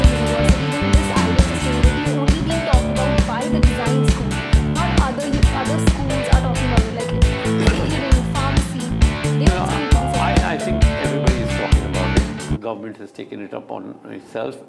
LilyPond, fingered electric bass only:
\new Staff \with { instrumentName = "Fingered electric bass" } { \clef bass \time 4/4 \key d \dorian \tempo 4 = 134 d,8. d,8 d16 r16 g,8. f,8 e,8 d,8 | d,16 r16 d8 r16 c,8 r16 d,8 c,8 r8. d,16 | d,16 r16 d8 r16 c,8 r16 d,8 c,8 r8. b,,16 | a,,16 r16 a,8 r16 g,,8 r16 a,,8 g,,8 r8. a,,16 |
a,,16 r16 a,8 r16 g,,8 r16 a,,8 g,,8 r8. a,,16 | d,16 r16 d8 r16 c,8 r16 d,8 c,8 r8. d,16 | d,16 r16 d8 r16 c,8 r16 d,8 c,8 r8. d,16 | }